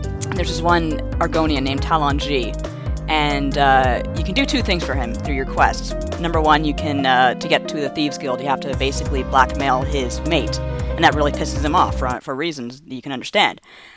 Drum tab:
CC |--------------------------------|--------------------------------|--------------------------------|--------------------------------|
HH |x-----x-----x---x-----x-----x-x-|x-----x-----x-xxxx----x-----x---|x-----x-----x---x-----x-----x-x-|x-----x-----x-xxxx----x-----x---|
CP |------------------------x-------|----------------x---------------|------------------------x-------|----------------x---------------|
SD |------------o-----------o---r---|----------------o---------------|------------------------o-------|----------------o---------------|
BD |------o-----o-------o-----o-----|o-----o-------------o-----------|------o-----o-------o-----o-----|o-----o-------------o-----------|

CC |--------------------------------|x-------------------------------|--------------------------------|
HH |--------------------------------|x-----x-----x-xxxx----x-----x---|x-----x-----x---x-----x-----x-x-|
CP |--------------------------------|----------------x---------------|------------------------x-------|
SD |--------------------------------|----------------o---------------|------------------------o-------|
BD |--------------------------------|o-----o-------------o-----------|------o-----o-------o-----o-----|